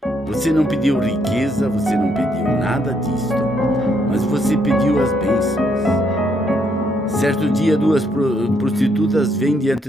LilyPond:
<<
  \new Staff \with { instrumentName = "Grand piano" } { \time 4/4 \key cis \minor \tempo 4 = 98 cis''8 b'8 cis''8 dis''8 e''4 fis''8 e''8 | dis''4. cis''8 bis'4. r8 | cis''8 b'8 cis''8 dis''8 e''8 dis''8 cis''4 | gis'2. r4 | }
  \new Staff \with { instrumentName = "Grand piano" } { \clef bass \time 4/4 \key cis \minor cis,8 gis8 fis8 gis8 gis,8 gis8 fis8 gis8 | b,,8 b8 a8 b8 bis,,8 gis8 fis8 gis8 | cis,8 gis8 fis8 gis8 fis,8 a8 gis8 a8 | gis,8 gis8 fis8 gis8 gis,8 gis8 fis8 gis8 | }
>>